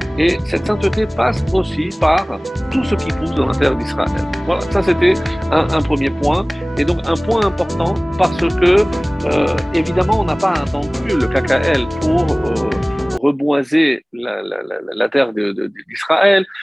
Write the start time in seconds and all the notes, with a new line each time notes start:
Already playing: B1 D3 E3 G3 B3 E4
0.01 G4, finger snap, mid tom, shaker
0.29 B4, shaker
0.39 E1 A3, kick, shaker
0.55 E4, frame drum, shaker
0.66 D4, mid tom
0.83 A4, shaker
0.93 E5, finger snap, kick, shaker
1.10 shaker
1.21 B4
1.36 D2, mid tom, shaker
1.47 A1 E4, kick, shaker
1.64 shaker
1.74 E1
1.91 shaker
2.01 E5, kick, mid tom, shaker
2.18 G4, finger snap, shaker
2.45 B4, shaker
2.55 E1 E3 G3 C4 E4, kick, shaker
2.71 E4, mid tom, frame drum, shaker
2.83 D4
2.99 A4, shaker
3.09 E5, finger snap, kick, shaker
3.26 shaker
3.37 B4, mid tom
3.52 D2, shaker
3.63 D4 E4, kick, shaker
3.79 frame drum, shaker
4.06 B1, mid tom, shaker
4.18 E5, kick, shaker
4.34 G4, finger snap, shaker
4.45 E4
4.61 B4, shaker
4.72 E1, kick, mid tom, shaker
4.87 E4, frame drum, shaker
4.99 D4
5.15 A4, shaker
5.26 E5, finger snap, kick, shaker
5.42 mid tom, shaker
5.53 B4
5.69 D2, shaker
5.80 A1 E4, kick, shaker
5.97 shaker
6.07 E4, mid tom
6.23 B1, shaker
6.34 E4, kick, shaker
6.50 E5, finger snap, shaker
6.61 B4
6.77 E5, mid tom, shaker
6.88 E1 E4 B4 D5, kick, closed hi-hat, shaker
7.04 E4, closed hi-hat, shaker
7.15 D4, shaker
7.31 A4, closed hi-hat, mid tom, shaker
7.42 D4 E5, finger snap, kick, closed hi-hat, shaker
7.58 closed hi-hat, shaker
7.68 E3 G3 B3 D4 E4 G4 B4, shaker
7.85 D2, shaker
7.96 E4, kick, closed hi-hat, mid tom, shaker
8.13 shaker
8.21 E3 G3 B3 D4, shaker
8.25 G4
8.39 B1, finger snap, shaker
8.50 F#4 E5, kick, closed hi-hat, shaker
8.66 G4, closed hi-hat, mid tom, frame drum, shaker
8.77 E4, shaker
8.92 B4, closed hi-hat, frame drum, shaker
9.04 E1 D4 E5, kick, closed hi-hat, shaker
9.20 E4, closed hi-hat, shaker
9.31 D4, mid tom, shaker
9.47 A4, closed hi-hat, shaker
9.58 E5, finger snap, kick, closed hi-hat, shaker
9.74 closed hi-hat, shaker
9.84 E3 G3 B3 D4 B4, shaker
10.01 D2, mid tom, shaker
10.12 A1 E4, kick, closed hi-hat, shaker
10.26 E3 G3 B3 D4, closed hi-hat, shaker
10.30 G4
10.40 shaker
10.55 B1, finger snap, closed hi-hat, frame drum, shaker
10.66 E5, kick, closed hi-hat, mid tom, shaker
10.82 G4, closed hi-hat, shaker
10.94 frame drum, shaker
11.09 B4, closed hi-hat, shaker
11.20 E1 C4 F#4 A4, kick, closed hi-hat, shaker
11.36 E4, closed hi-hat, mid tom, shaker
11.47 D4 E4, shaker
11.63 A4, closed hi-hat, shaker
11.74 E5, finger snap, kick, closed hi-hat, shaker
11.91 closed hi-hat, shaker
12.00 E3 G3 A3 C4 G4 B4, mid tom, shaker
12.18 D2, shaker
12.28 E4 F#4, kick, closed hi-hat, shaker
12.45 shaker
12.53 E3 G3 A3 C4 G4, shaker
12.57 A4
12.72 B1, finger snap, mid tom, shaker
12.83 E5, kick, closed hi-hat, shaker
12.99 G4, closed hi-hat, frame drum, shaker
13.10 F#4, shaker